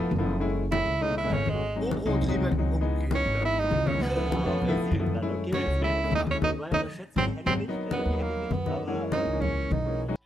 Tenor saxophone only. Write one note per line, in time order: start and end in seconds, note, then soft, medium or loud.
0.00 0.23 B3 medium
0.72 1.04 E4 loud
1.02 1.17 D#4 loud
1.18 1.35 E4 medium
1.33 1.51 C#4 medium
1.50 1.78 G#3 medium
3.15 3.41 C#4 loud
3.45 3.61 E4 loud
3.59 3.89 D#4 loud
3.88 4.04 C#4 medium
4.02 5.07 B3 medium
5.54 5.81 C#4 loud
5.84 6.11 E4 loud
6.15 6.21 D#4 loud
6.31 6.37 C#4 medium
6.44 6.50 D#4 medium
6.74 6.80 D#4 loud
7.18 7.25 C4 loud
7.46 7.54 C4 medium
7.92 8.23 B3 medium
8.22 8.54 A#3 medium
8.53 8.82 B3 medium
9.12 9.43 D#4 medium
9.41 9.74 C#4 medium
9.72 10.02 D#4 medium